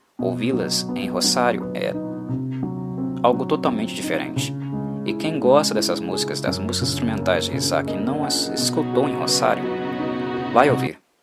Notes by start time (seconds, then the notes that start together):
0.19 B2
0.53 F#3
0.89 B3
1.24 F#3
1.60 B3
1.94 D#4
2.28 C3
2.63 F#3
2.97 C4
3.33 F#3
3.69 C4
4.03 D#4
4.36 C#3
4.72 G#3
5.08 E4
5.43 G#3
5.77 E4
6.13 G#4
6.47 F#2
6.81 C#3
7.17 A#3
7.52 C#3
7.87 A#3 D#5
8.22 C#4 F#5
8.58 B2 C#3 F#3 B3 D#4 F#4
8.93 F#4
9.28 B4
9.64 F#4
9.98 D#4
10.34 F#4
10.67 C3 F#3 G#3